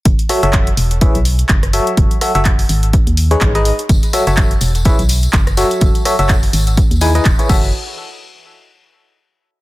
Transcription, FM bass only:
X:1
M:4/4
L:1/16
Q:"Swing 16ths" 1/4=125
K:F#dor
V:1 name="FM bass" clef=bass
F,,, z2 F,,,2 z E,,,2 z B,,,2 z F,,,2 z2 | F,,, z2 F,,,2 z G,,,2 z D,,2 z G,,,2 z2 | F,,, z2 F,,,2 z E,,,2 z B,,,2 z F,,,2 z2 | F,,, z2 F,,,2 z G,,,2 z D,,2 z E,,, z F,,,2 |
z16 |]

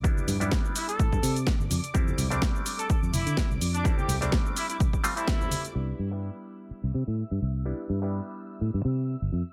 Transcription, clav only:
X:1
M:4/4
L:1/16
Q:"Swing 16ths" 1/4=126
K:C
V:1 name="Clav"
[G,B,DE]3 [G,B,DE]8- [G,B,DE]3 z2 | [G,A,CE]3 [G,A,CD]12- [G,A,CD] | [G,A,CE]3 [G,A,CD]6- [G,A,CD] [G,A,CF] [G,A,CE]4- [G,A,CE] | [G,B,DE]3 [G,B,DE]12- [G,B,DE] |
[G,B,DE]3 [G,B,DE]8- [G,B,DE]3 z2 |]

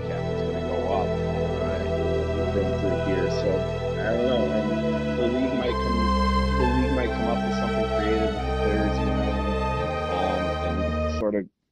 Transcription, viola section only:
X:1
M:12/8
L:1/8
Q:3/8=43
K:Em
V:1 name="Viola section"
A3 G3 B G A B3 | c3 e3 _e6 |]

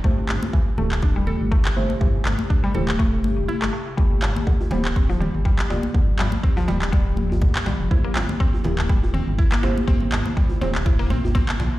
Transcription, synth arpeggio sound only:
X:1
M:4/4
L:1/16
Q:"Swing 16ths" 1/4=122
K:Gdor
V:1 name="Synth arpeggio sound"
A, z3 E, z A, z D G, A z A, z3 | E, z A, z D G, A z A, z3 E A, A, z | G, z3 D, z G, z C F, G, z G, z3 | D, z G, z C F, G, z G, z3 D, z G, z |
E B, C z C z3 G, z C z E B, C z | C z3 G, z C z E B, C z C z3 |]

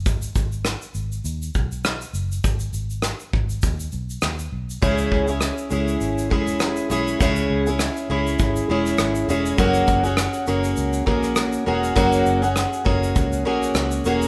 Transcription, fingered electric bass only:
X:1
M:4/4
L:1/16
Q:"Swing 16ths" 1/4=101
K:G#m
V:1 name="Fingered electric bass" clef=bass
G,,,2 G,,,3 z G,,,2 D,,2 B,,,4 F,,,2 | G,,,2 G,,,3 z G,,,2 D,,2 B,,,2 D,,2 B,,,2 | C,,2 C,,3 z C,,2 G,,,2 E,,,4 B,,,2 | C,,2 C,,3 z C,,2 G,,,2 E,,,2 G,,,2 E,,,2 |
F,,,2 F,,,3 z F,,,2 C,,2 A,,,4 E,,,2 | F,,,2 F,,,3 z F,,,2 C,,2 A,,,2 C,,2 E,,,2 |]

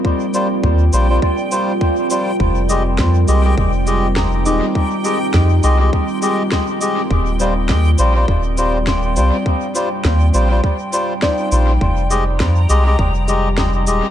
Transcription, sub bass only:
X:1
M:4/4
L:1/8
Q:"Swing 16ths" 1/4=102
K:Eb
V:1 name="Sub bass" clef=bass
z2 E,, B,,, z4 | F,,,2 F,, C,, F,,,3 E,,, | z2 F,, C,, z4 | E,,,2 E,, B,,, E,,,3 C,, |
z2 E,, B,,, z3 B,,, | F,,,2 F,, C,, F,,,3 E,,, |]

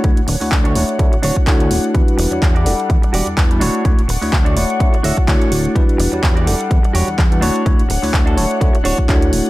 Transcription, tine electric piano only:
X:1
M:4/4
L:1/16
Q:"Swing 16ths" 1/4=126
K:D
V:1 name="Tine electric piano"
[A,DEFc] z2 [A,DEFc]3 [A,DEFc]2 [A,DEFc] z [A,DEFc]2 [A,DEFc]4 | [G,DEFB]3 [G,DEFc]2 z [G,DEAf]6- [G,DEAf] [G,DEFB] [A,DEFc]2 | [A,DEFc] z2 [A,DEFc]3 [A,DEFc]2 [A,DEFc] z [A,DEFc]2 [A,DEFc]4 | [G,DEFB]3 [G,DEFc]2 z [G,DEAf]6- [G,DEAf] [G,DEFB] [A,DEFc]2 |
[A,DEFc] z2 [A,DEFc]3 [A,DEFc]2 [A,DEFc] z [A,DEFc]2 [A,DEFc]4 |]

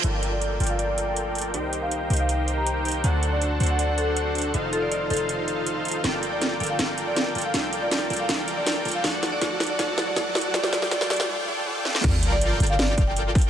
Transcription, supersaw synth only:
X:1
M:4/4
L:1/8
Q:1/4=160
K:Gm
V:1 name="Supersaw synth"
[FABdg]3 [FABdg]4- [FABdg] | [EGBcg]3 [EGBcg]4- [EGBcg] | [D^FAc^f]3 [DFAcf]4- [DFAcf] | [EFAcf]3 [EFAcf]4- [EFAcf] |
[FABdg]3 [FABdg] [FABdg]3 [FABdg] | [FABdg]3 [FABdg] [FABdg]3 [FABdg] | [^FAd^f]2 [FAdf]2 [FAdf]2 [FAdf]2 | [FAdg] [FAdg] [FAdg] [FAdg] [FAdg] [FAdg] [FAdg] [FAdg] |
[Fd]3 [FABdg]4- [FABdg] |]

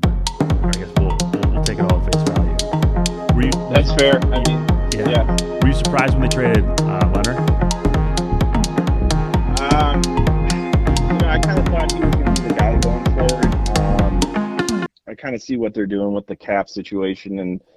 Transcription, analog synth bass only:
X:1
M:4/4
L:1/16
Q:"Swing 16ths" 1/4=129
K:Fm
V:1 name="Analog synth bass" clef=bass
z16 | z16 | z16 | z16 |
z F,,, z F,,, z3 E,,, z F,,, z3 C,, F,,, z | z F,,, z F,,, z3 E,,, z F,,, z3 C,, F,,, z | z F,,, z F,,, z3 E,,, z F,,, z3 C,, F,,, z | z F,,, z F,,, z3 E,,,2 G,,, z6 |]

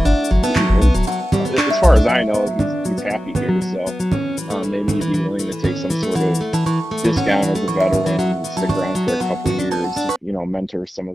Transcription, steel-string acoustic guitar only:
X:1
M:4/4
L:1/16
Q:1/4=118
K:A
V:1 name="Steel-string acoustic guitar" clef=bass
D2 F, B, F,2 B, F, F, z =G, B, D z G, D | F, z B, F, D2 F, B, F,2 B, F, F, z B, F, | C2 E, A, E,2 A, E, E, z A, E, C2 E, A, | E,2 A, E, E, z A, E, C2 E, A, E,2 A, E, |
F, z B, F, D2 F, B, F, z F D B, z D B |]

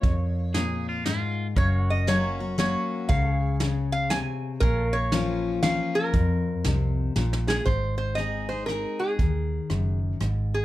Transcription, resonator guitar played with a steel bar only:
X:1
M:3/4
L:1/16
Q:"Swing" 1/4=118
K:Abmix
V:1 name="Resonator guitar played with a steel bar"
d8- d2 z2 | d2 e2 d4 d4 | f4 z2 f2 a3 z | B2 d6 f2 B2- |
B8- B2 A2 | c2 c2 e2 c2 B2 A2- | A6 z4 A2 |]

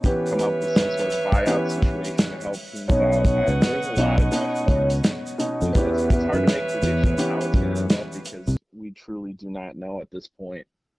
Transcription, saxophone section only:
X:1
M:4/4
L:1/8
Q:"Swing 16ths" 1/4=84
K:Elyd
V:1 name="Saxophone section"
[Bce]6- [Bce] z | [cdf]6- [cdf] z | [Bce]6- [Bce] z |]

